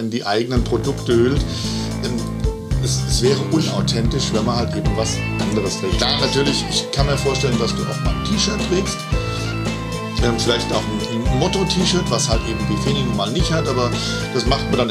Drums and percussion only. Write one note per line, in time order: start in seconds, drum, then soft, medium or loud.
0.56 kick medium
0.56 closed hi-hat soft
0.84 closed hi-hat medium
0.97 closed hi-hat medium
1.11 closed hi-hat medium
1.37 kick medium
1.37 closed hi-hat medium
1.64 closed hi-hat medium
1.91 closed hi-hat soft
2.04 closed hi-hat medium
2.18 closed hi-hat medium
2.44 kick medium
2.44 closed hi-hat medium
2.71 kick medium
2.71 closed hi-hat medium
2.98 closed hi-hat medium
3.11 kick medium
3.24 snare medium
3.24 closed hi-hat medium
3.52 closed hi-hat medium
3.66 snare soft
3.78 high tom medium
4.05 kick medium
4.33 snare medium
4.46 mid tom medium
4.59 floor tom medium
4.73 floor tom medium
4.86 kick loud
4.86 closed hi-hat medium
5.13 closed hi-hat medium
5.39 snare medium
5.39 closed hi-hat medium
5.66 closed hi-hat medium
5.92 kick loud
5.92 closed hi-hat medium
6.19 closed hi-hat medium
6.32 closed hi-hat medium
6.45 snare medium
6.45 closed hi-hat medium
6.72 snare soft
6.72 closed hi-hat medium
6.99 kick medium
6.99 closed hi-hat medium
7.25 closed hi-hat soft
7.38 closed hi-hat soft
7.52 snare loud
7.52 closed hi-hat medium
7.78 closed hi-hat medium
7.92 closed hi-hat medium
8.05 kick loud
8.05 closed hi-hat medium
8.32 closed hi-hat medium
8.58 snare loud
8.58 closed hi-hat medium
8.86 closed hi-hat medium
8.99 closed hi-hat medium
9.12 kick medium
9.12 closed hi-hat medium
9.39 closed hi-hat soft
9.65 snare loud
9.65 closed hi-hat medium
9.92 closed hi-hat medium
10.18 kick loud
10.18 closed hi-hat medium
10.46 closed hi-hat medium
10.59 closed hi-hat soft
10.72 snare loud
10.72 closed hi-hat medium
11.00 closed hi-hat medium
11.26 kick medium
11.26 closed hi-hat medium
11.53 closed hi-hat medium
11.66 closed hi-hat medium
11.79 snare medium
11.79 closed hi-hat medium
12.06 closed hi-hat medium
12.19 closed hi-hat medium
12.32 kick loud
12.32 closed hi-hat medium
12.60 closed hi-hat soft
12.85 snare loud
12.85 closed hi-hat medium
13.13 closed hi-hat medium
13.26 closed hi-hat medium
13.39 kick loud
13.39 closed hi-hat soft
13.66 closed hi-hat soft
13.92 snare medium
13.92 closed hi-hat medium
14.19 closed hi-hat medium
14.46 kick loud
14.46 closed hi-hat medium
14.72 closed hi-hat medium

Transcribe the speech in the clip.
in die eigenen Produkte hüllt. Ähm, es, es, wäre unauthentisch, wenn man halt eben was anderes trägt. Richtig. Klar, natürlich, ich kann mir vorstellen, dass du auch mal ein T-Shirt trägst ähm, vielleicht auch ein Motto-T-Shirt, was halt eben Befeni nun mal nicht hat, aber das macht man dann